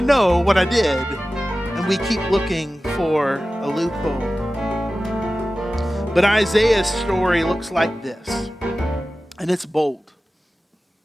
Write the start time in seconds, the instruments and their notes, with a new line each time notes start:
Already playing: upright bass G1
0.13 upright bass C2, grand piano F3 F4 F5, high conga, low agogo
0.29 upright bass D2, grand piano A#3 A#4 A#5, cowbell, high conga, low agogo, claves
0.47 trumpet section C4 A4, cowbell, high conga
0.64 grand piano F3 F4 F5, cowbell, high conga, low agogo
0.81 grand piano A3 A4 A5, trumpet section A4 F5, high conga, low agogo
0.98 cowbell, high conga, low agogo, claves
1.14 upright bass G1, grand piano F3 F4 F5, trumpet section F4 D5, cowbell, high conga
1.32 trumpet section F4 C5, cowbell, high conga, low agogo
1.49 grand piano A#3 A#4 A#5, trumpet section D4 A#4, high conga, low agogo, claves
1.65 upright bass A1, trumpet section F4 D5, cowbell, high conga, low timbale
1.83 trumpet section E4 C#5, grand piano G4 G5 G6, cowbell, high conga, low agogo
1.99 upright bass A1, grand piano G4 A4 C#5, trumpet section G4 A4 C#5, cowbell, high conga, high timbale, claves
2.16 upright bass A1, grand piano G4 A4 C#5, trumpet section G4 A4 C#5, cowbell, high conga, high timbale, claves
2.33 upright bass A1, grand piano G4 A4 C#5, trumpet section G4 A4 C#5, cowbell, high conga, high timbale, claves
2.84 upright bass G1, trombone section D3 F3, trumpet section F4 G4 A#4, grand piano G4 A#4 D5, cowbell, high conga, high timbale, claves
3.19 trombone section E3 G3
3.36 grand piano F3 F4 F5, trombone section F3 A3, cowbell, high conga, low agogo
3.52 high conga, low agogo
3.69 grand piano A3 A4 C5, cowbell, high conga, low agogo, claves
3.86 upright bass G1, trombone section A#3 D4, cowbell, high conga
4.03 grand piano F3 F4 F5, cowbell, high conga, low agogo
4.20 trombone section G3 A#3, grand piano A#3 A#4 D5, high conga, low agogo, claves
4.37 upright bass A1, trombone section G3 C4, cowbell, high conga
4.54 grand piano E3 E4 E5, trombone section A3 C#4, cowbell, high conga, low agogo
4.71 cowbell, low agogo, claves
4.88 trombone section F3 A3, grand piano G3 G4 A4, high conga
5.05 cowbell, high conga, low agogo
5.22 upright bass G1, grand piano F3 F4 F5, high conga, low conga, low agogo, claves
5.39 cowbell, high conga, low conga
5.56 trombone section D3 F3, grand piano A#3 A#4 D5, high conga, low agogo
5.73 upright bass D2, grand piano A#3 A#4 D5, cowbell, high conga, low timbale, low agogo, claves
5.90 trombone section E3 G3, cowbell, high conga
6.07 grand piano F3 F4 F5, trombone section F3 A3, cowbell, high conga, low agogo
6.24 trombone section C4 E4, high conga, low agogo
6.41 grand piano A3 A4 C5, cowbell, high conga, low agogo, claves
6.58 upright bass G1, trombone section A#3 D4, cowbell, high conga
6.75 grand piano F3 F4 F5, cowbell, high conga, low agogo
6.92 trombone section G3 A#3, grand piano A#3 A#4 D5, high conga, low agogo, claves
7.08 upright bass A1, cowbell, high conga, low timbale
7.25 grand piano E3 E4 E5, trombone section E3 A3, cowbell, high conga, low agogo
7.42 upright bass A1, trombone section G3 A3 C#4, grand piano E4 G4 A4, cowbell, high conga, high timbale, claves
7.76 upright bass A1, trombone section G3 A3 C#4, grand piano E4 G4 A4, cowbell, high conga, high timbale, claves
8.27 upright bass G1, trombone section F3 G3 A#3, grand piano F4 G4 A#4, cowbell, high conga, high timbale, claves
8.61 upright bass G1, trombone section F3 G3 A#3, grand piano F4 G4 A#4, cowbell, high conga, high timbale, claves
8.78 upright bass D2, grand piano D3 A3 C4 D4 F4 A4, trombone section D4, low bongo, low conga, low timbale, claves